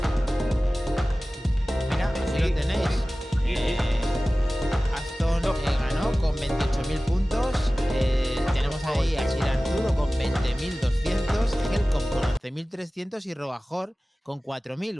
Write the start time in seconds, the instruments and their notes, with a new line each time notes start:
Already playing: string machine A#4 A#5
0.04 fm bass F1, upright piano D#4 F4 G#4 C5 D#5, kick, snare, clap, closed hi-hat, tambourine
0.17 closed hi-hat, high conga
0.27 fm bass F1, upright piano D#4 F4 G#4 C5 F5, cross-stick, snare, open hi-hat, tambourine
0.40 fm bass F1, upright piano D#4 F4 G#4 C5 D#5, closed hi-hat, tambourine, high conga
0.51 fm bass F1, upright piano D#4 F4 G#4 C5 D#5, kick, closed hi-hat, tambourine
0.63 snare
0.75 open hi-hat, tambourine
0.87 fm bass F1, upright piano D#4 F4 G#4 C5 F5, closed hi-hat, tambourine
0.98 kick, snare, clap, closed hi-hat, tambourine
1.10 cross-stick, snare, closed hi-hat
1.21 open hi-hat, tambourine
1.34 closed hi-hat, tambourine
1.44 kick, closed hi-hat, tambourine
1.57 snare
1.68 fm bass C2, upright piano E4 G4 A#4 C5 E5, cross-stick, open hi-hat, tambourine
1.81 closed hi-hat, tambourine
1.91 fm bass C2, upright piano E4 G4 A#4 C5 E5, kick, snare, clap, closed hi-hat, open hi-hat, tambourine
2.04 snare, closed hi-hat, high conga
2.15 fm bass C2, upright piano E4 G4 A#4 C5 E5, open hi-hat, tambourine
2.27 fm bass C2, upright piano E4 G4 A#4 C5 E5, snare, closed hi-hat, tambourine, high conga
2.39 kick, closed hi-hat, tambourine
2.62 open hi-hat, tambourine
2.74 fm bass C2, upright piano E4 G4 A#4 C5 E5, closed hi-hat, tambourine
2.85 kick, snare, clap, closed hi-hat, tambourine
2.98 snare, closed hi-hat, high conga
3.09 open hi-hat, tambourine
3.21 snare, closed hi-hat, tambourine
3.32 kick, closed hi-hat, tambourine
3.55 fm bass F1, upright piano D#4 F4 G#4 C5 D#5, open hi-hat, tambourine
3.68 closed hi-hat, tambourine
3.79 fm bass F1, upright piano D#4 F4 G#4 C5 D#5, kick, snare, clap, closed hi-hat, tambourine
3.91 closed hi-hat, high conga
4.02 fm bass F1, upright piano D#4 F4 G#4 C5 F5, cross-stick, snare, open hi-hat, tambourine
4.15 fm bass F1, upright piano D#4 F4 G#4 C5 D#5, closed hi-hat, tambourine, high conga
4.26 fm bass F1, upright piano D#4 F4 G#4 C5 D#5, kick, closed hi-hat, tambourine
4.38 snare
4.50 open hi-hat, tambourine
4.62 fm bass F1, upright piano D#4 F4 G#4 C5 F5, closed hi-hat, tambourine
4.73 kick, snare, clap, closed hi-hat, tambourine
4.85 cross-stick, snare, closed hi-hat
4.96 open hi-hat, tambourine
5.09 closed hi-hat, tambourine
5.19 kick, closed hi-hat, tambourine
5.32 snare
5.43 fm bass D#1, upright piano D#4 G4 A#4 C#5 D#5, cross-stick, open hi-hat, tambourine
5.55 closed hi-hat, tambourine
5.66 fm bass D#1, upright piano D#4 G4 A#4 C#5 D#5, kick, snare, clap, closed hi-hat, open hi-hat, tambourine
5.79 snare, closed hi-hat, high conga
5.90 fm bass D#1, upright piano D#4 G4 A#4 C#5 D#5, open hi-hat, tambourine
6.02 fm bass D#1, upright piano D#4 G4 A#4 C#5 D#5, snare, closed hi-hat, tambourine, high conga
6.14 kick, closed hi-hat, tambourine
6.37 open hi-hat, tambourine
6.49 fm bass D#1, upright piano D#4 G4 A#4 C#5 F5, closed hi-hat, tambourine
6.60 kick, snare, clap, closed hi-hat, tambourine
6.73 fm bass D#1, upright piano D#4 G4 A#4 C#5 F5, snare, closed hi-hat, high conga
6.84 open hi-hat, tambourine
6.96 snare, closed hi-hat, tambourine
7.07 string machine A#4 A#5, kick, closed hi-hat, tambourine
7.31 fm bass F1, upright piano D#4 F4 G#4 C5 D#5, open hi-hat, tambourine
7.43 closed hi-hat, tambourine
7.54 fm bass F1, upright piano D#4 F4 G#4 C5 D#5, kick, snare, clap, closed hi-hat, tambourine
7.67 closed hi-hat, high conga
7.78 fm bass F1, upright piano D#4 F4 G#4 C5 F5, cross-stick, snare, open hi-hat, tambourine
7.90 fm bass F1, upright piano D#4 F4 G#4 C5 D#5, closed hi-hat, tambourine, high conga
8.01 fm bass F1, upright piano D#4 F4 G#4 C5 D#5, kick, closed hi-hat, tambourine
8.13 snare
8.25 open hi-hat, tambourine
8.37 fm bass F1, upright piano D#4 F4 G#4 C5 F5, closed hi-hat, tambourine
8.48 kick, snare, clap, closed hi-hat, tambourine
8.60 cross-stick, snare, closed hi-hat
8.72 open hi-hat, tambourine
8.84 closed hi-hat, tambourine
8.94 kick, closed hi-hat, tambourine
9.07 snare
9.18 fm bass C2, upright piano E4 G4 A#4 C5 E5, cross-stick, open hi-hat, tambourine
9.31 closed hi-hat, tambourine
9.41 fm bass C2, upright piano E4 G4 A#4 C5 E5, kick, snare, clap, closed hi-hat, open hi-hat, tambourine
9.54 snare, closed hi-hat, high conga
9.65 fm bass C2, upright piano E4 G4 A#4 C5 E5, open hi-hat, tambourine
9.77 fm bass C2, upright piano E4 G4 A#4 C5 E5, snare, closed hi-hat, tambourine, high conga
9.89 kick, closed hi-hat, tambourine
10.12 open hi-hat, tambourine
10.24 fm bass C2, upright piano E4 G4 A#4 C5 E5, closed hi-hat, tambourine
10.35 kick, snare, clap, closed hi-hat, tambourine
10.48 snare, closed hi-hat, high conga
10.58 open hi-hat, tambourine
10.71 snare, closed hi-hat, tambourine
10.82 kick, closed hi-hat, tambourine
11.06 fm bass F1, upright piano D#4 F4 G#4 C5 D#5, open hi-hat, tambourine
11.18 closed hi-hat, tambourine
11.29 fm bass F1, upright piano D#4 F4 G#4 C5 D#5, kick, snare, clap, closed hi-hat, tambourine
11.41 closed hi-hat, high conga
11.53 fm bass F1, upright piano D#4 F4 G#4 C5 F5, cross-stick, snare, open hi-hat, tambourine
11.64 fm bass F1, upright piano D#4 F4 G#4 C5 D#5, closed hi-hat, tambourine, high conga
11.76 fm bass F1, upright piano D#4 F4 G#4 C5 D#5, kick, closed hi-hat, tambourine
11.88 snare
12.00 open hi-hat, tambourine
12.12 fm bass F1, upright piano D#4 F4 G#4 C5 F5, closed hi-hat, tambourine
12.23 kick, snare, clap, closed hi-hat, tambourine